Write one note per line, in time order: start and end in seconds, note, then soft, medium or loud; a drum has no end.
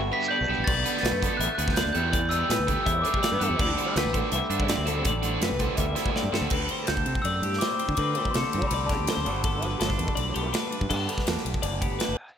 0.00 0.10 G1 medium
0.00 0.47 G2 medium
0.00 0.82 D3 medium
0.00 0.13 B3 medium
0.00 0.47 F#4 medium
0.00 0.30 E5 medium
0.12 0.36 B3 medium
0.12 0.23 B3 medium
0.12 0.36 D4 medium
0.12 0.36 G4 medium
0.12 0.36 B4 medium
0.12 0.21 B6 loud
0.23 0.49 D4 soft
0.28 1.01 B3 medium
0.28 0.49 D5 medium
0.28 0.67 G6 medium
0.41 0.48 B1 medium
0.48 0.57 B1 medium
0.48 0.65 G2 medium
0.48 0.67 B3 medium
0.48 0.67 D4 medium
0.48 0.67 G4 medium
0.48 0.67 A4 medium
0.48 0.67 B4 medium
0.58 0.66 A1 medium
0.64 0.83 B1 loud
0.64 0.84 B2 medium
0.64 1.04 D5 medium
0.64 0.99 A6 loud
0.64 kick loud
0.64 crash loud
0.83 1.20 D3 medium
0.83 1.09 B3 medium
0.83 1.10 D4 medium
0.83 1.09 F#4 medium
0.83 1.09 B4 loud
0.83 closed hi-hat medium
0.97 1.40 A6 loud
0.97 snare soft
1.01 1.11 B1 medium
1.01 1.11 G3 medium
1.01 1.22 B4 medium
1.01 closed hi-hat medium
1.06 snare loud
1.11 1.28 F#2 medium
1.11 1.39 A3 soft
1.21 1.75 D3 medium
1.21 1.46 B3 medium
1.21 1.46 D4 medium
1.21 1.46 F#4 medium
1.21 1.41 A4 medium
1.21 1.46 B4 medium
1.21 kick medium
1.21 closed hi-hat medium
1.37 1.48 A1 medium
1.37 1.49 G3 medium
1.37 1.77 E5 medium
1.37 1.54 F#6 medium
1.37 closed hi-hat loud
1.49 1.95 A3 medium
1.55 1.82 D2 medium
1.55 1.77 C3 medium
1.55 1.82 F#4 medium
1.55 1.82 B4 loud
1.55 1.76 F#6 medium
1.55 closed hi-hat medium
1.59 1.82 B3 medium
1.59 1.83 D4 medium
1.68 kick medium
1.68 snare soft
1.74 1.95 D3 medium
1.74 1.95 D5 medium
1.74 1.83 G6 medium
1.74 snare loud
1.74 closed hi-hat loud
1.86 1.94 D2 medium
1.93 3.38 E2 medium
1.93 2.43 E2 medium
1.93 2.19 B3 medium
1.93 2.19 E4 medium
1.93 2.19 G4 medium
1.93 2.13 A4 medium
1.93 2.19 B4 medium
1.93 2.31 G6 loud
1.93 closed hi-hat medium
2.12 2.48 E3 medium
2.12 2.49 D5 medium
2.12 kick loud
2.12 closed hi-hat loud
2.29 2.66 G3 medium
2.29 2.55 B3 medium
2.29 2.55 E4 medium
2.29 2.55 G4 medium
2.29 2.55 B4 loud
2.29 2.82 E6 medium
2.29 closed hi-hat medium
2.49 2.57 A2 loud
2.49 3.58 E3 medium
2.49 2.68 B4 medium
2.49 snare loud
2.49 closed hi-hat loud
2.59 2.75 D2 medium
2.67 3.22 G3 medium
2.67 2.92 B3 medium
2.67 2.92 E4 medium
2.67 2.92 G4 medium
2.67 2.86 A4 medium
2.67 2.92 B4 medium
2.67 kick medium
2.67 closed hi-hat medium
2.83 3.02 E2 loud
2.83 3.60 E4 medium
2.83 3.22 E5 medium
2.83 2.92 E6 medium
2.83 kick medium
2.83 closed hi-hat loud
3.02 3.28 B3 medium
3.02 3.43 D4 medium
3.02 3.28 E4 medium
3.02 3.28 G4 medium
3.02 3.28 B4 loud
3.02 3.22 D6 medium
3.02 closed hi-hat medium
3.14 kick medium
3.21 3.59 G3 medium
3.21 3.41 D5 medium
3.21 3.47 E6 medium
3.21 snare loud
3.21 closed hi-hat loud
3.32 3.40 G2 medium
3.40 3.57 E2 medium
3.40 3.49 G2 medium
3.40 3.59 B3 medium
3.40 3.59 E4 medium
3.40 3.59 G4 medium
3.40 3.60 A4 medium
3.40 3.59 B4 medium
3.40 closed hi-hat medium
3.50 3.58 E2 medium
3.58 5.05 D2 medium
3.58 3.75 D2 loud
3.58 3.76 D3 medium
3.58 3.98 G3 medium
3.58 4.69 C4 medium
3.58 4.49 E4 medium
3.58 3.97 D5 medium
3.58 kick loud
3.58 crash loud
3.76 4.14 D3 medium
3.76 4.02 A3 medium
3.76 4.02 D4 medium
3.76 4.02 F#4 loud
3.76 4.01 C5 loud
3.76 closed hi-hat medium
3.96 4.04 D2 medium
3.96 4.32 G3 medium
3.96 4.16 B4 medium
3.96 snare loud
3.96 closed hi-hat loud
4.05 4.21 A1 medium
4.13 5.23 D3 medium
4.13 4.38 A3 medium
4.13 4.38 D4 medium
4.13 4.38 F#4 medium
4.13 4.33 A4 medium
4.13 4.37 C5 medium
4.13 kick medium
4.13 closed hi-hat medium
4.32 4.40 C2 medium
4.32 4.87 G3 medium
4.32 4.69 E5 medium
4.32 closed hi-hat medium
4.50 4.74 G2 medium
4.50 4.74 A3 medium
4.50 4.61 D4 medium
4.50 4.74 D4 medium
4.50 4.74 F#4 loud
4.50 4.74 C5 medium
4.50 closed hi-hat medium
4.60 5.06 E4 medium
4.60 kick medium
4.68 5.09 C4 medium
4.68 4.88 D5 medium
4.68 snare loud
4.68 closed hi-hat loud
4.78 5.01 D2 medium
4.86 5.42 G3 medium
4.86 5.11 A3 medium
4.86 5.11 D4 medium
4.86 5.10 F#4 medium
4.86 5.06 A4 medium
4.86 5.10 C5 medium
4.86 closed hi-hat medium
5.05 5.37 A1 loud
5.05 6.49 D2 medium
5.05 5.43 D5 medium
5.05 kick loud
5.05 closed hi-hat loud
5.23 5.60 D3 medium
5.23 5.47 A3 medium
5.23 5.47 D4 medium
5.23 5.47 F#4 medium
5.23 5.47 C5 loud
5.23 closed hi-hat medium
5.42 5.50 F#2 medium
5.42 5.78 G3 medium
5.42 5.61 B4 medium
5.42 snare loud
5.42 closed hi-hat loud
5.52 5.67 C2 medium
5.59 6.87 D3 medium
5.59 5.84 A3 medium
5.59 5.84 D4 medium
5.59 5.84 F#4 medium
5.59 5.79 A4 medium
5.59 5.84 C5 medium
5.59 kick medium
5.59 closed hi-hat medium
5.77 5.94 D2 medium
5.77 6.32 G3 medium
5.77 6.16 E5 medium
5.77 kick medium
5.77 closed hi-hat loud
5.96 6.20 A3 medium
5.96 6.20 D4 medium
5.96 6.49 E4 medium
5.96 6.20 F#4 medium
5.96 6.20 C5 medium
5.96 snare soft
5.96 closed hi-hat medium
6.06 kick medium
6.16 6.50 C4 medium
6.16 6.34 D5 medium
6.16 snare medium
6.24 6.32 G2 medium
6.32 6.41 G2 medium
6.32 6.69 G3 medium
6.32 6.52 A3 medium
6.32 6.52 D4 medium
6.32 6.51 F#4 medium
6.32 6.52 A4 medium
6.32 6.51 C5 medium
6.32 snare medium
6.41 6.50 D2 medium
6.50 7.96 D2 medium
6.50 6.67 D2 medium
6.50 7.07 C4 medium
6.50 6.70 B4 medium
6.50 kick loud
6.50 crash loud
6.69 7.61 G3 medium
6.69 6.89 C5 medium
6.69 ride medium
6.87 7.04 D2 medium
6.87 8.34 D3 medium
6.87 7.25 A4 medium
6.87 7.26 G6 medium
6.87 snare loud
6.87 ride medium
6.97 kick medium
7.06 7.14 C3 medium
7.06 7.78 C4 medium
7.06 ride medium
7.15 kick medium
7.22 7.40 F#2 medium
7.22 7.43 D5 medium
7.22 7.61 E6 medium
7.22 ride medium
7.42 7.58 G2 medium
7.42 7.95 A2 medium
7.42 7.62 G4 medium
7.42 ride medium
7.53 snare soft
7.59 8.17 G3 medium
7.59 7.98 C5 medium
7.59 7.94 D6 medium
7.59 snare loud
7.59 ride medium
7.79 7.96 C4 medium
7.79 ride medium
7.88 7.96 D3 medium
7.88 kick medium
7.95 8.89 D2 medium
7.95 8.14 D3 loud
7.95 8.53 C4 medium
7.95 8.16 B4 medium
7.95 8.34 D6 medium
7.95 kick medium
7.95 ride loud
8.15 9.26 G3 medium
8.15 8.35 C5 medium
8.15 ride medium
8.25 kick medium
8.31 8.70 C6 medium
8.31 ride medium
8.35 8.43 C3 medium
8.35 9.25 D3 medium
8.35 8.72 A4 medium
8.35 snare loud
8.53 8.62 G2 medium
8.53 9.24 C4 medium
8.53 ride medium
8.62 kick medium
8.67 8.95 C2 medium
8.67 8.76 B5 medium
8.67 ride loud
8.74 8.91 D5 medium
8.86 9.08 E2 medium
8.86 9.08 G4 medium
8.86 9.22 A5 medium
8.86 kick medium
8.86 snare soft
8.86 ride medium
8.99 9.07 D2 medium
9.07 9.26 F#2 medium
9.07 9.44 C5 medium
9.07 snare loud
9.07 ride medium
9.17 9.25 D2 medium
9.25 9.74 G1 medium
9.25 10.70 G2 medium
9.25 9.62 D3 medium
9.25 9.45 B3 medium
9.25 9.79 D4 medium
9.25 10.71 F#4 medium
9.25 ride medium
9.44 9.78 B3 medium
9.44 9.63 A4 medium
9.44 kick loud
9.44 ride medium
9.62 11.07 D3 medium
9.62 9.79 B4 medium
9.62 ride medium
9.79 9.96 G1 medium
9.79 9.89 B3 medium
9.79 10.15 A4 medium
9.79 snare loud
9.79 ride medium
9.89 10.51 D4 soft
9.89 kick medium
9.89 snare soft
9.99 10.07 E2 medium
9.99 ride medium
10.08 kick medium
10.15 10.33 B1 medium
10.15 10.72 D2 medium
10.15 10.34 D5 medium
10.15 ride medium
10.34 10.52 B1 medium
10.34 10.70 B3 medium
10.34 10.53 G4 medium
10.34 ride medium
10.52 10.70 D4 medium
10.52 10.89 B4 medium
10.52 snare loud
10.52 ride medium
10.71 11.63 G2 medium
10.71 11.27 D4 soft
10.71 ride medium
10.81 10.89 G2 medium
10.81 kick medium
10.90 11.06 G2 loud
10.90 11.80 B3 medium
10.90 11.09 A4 medium
10.90 kick medium
10.90 ride medium
11.08 12.17 D3 medium
11.08 11.27 B4 medium
11.08 ride medium
11.18 kick medium
11.18 snare soft
11.27 11.36 E2 medium
11.27 12.00 D4 medium
11.27 11.62 A4 medium
11.27 snare loud
11.27 ride medium
11.37 snare soft
11.45 11.53 B1 medium
11.45 ride medium
11.54 kick medium
11.62 11.87 F#1 medium
11.62 12.17 D2 medium
11.62 11.81 D5 medium
11.62 ride medium
11.81 12.16 B3 medium
11.81 12.00 G4 medium
11.81 kick medium
11.81 ride medium
11.91 11.99 G1 medium
11.99 12.17 D4 medium
11.99 12.17 B4 medium
11.99 snare loud
11.99 ride medium
12.09 12.17 F#1 medium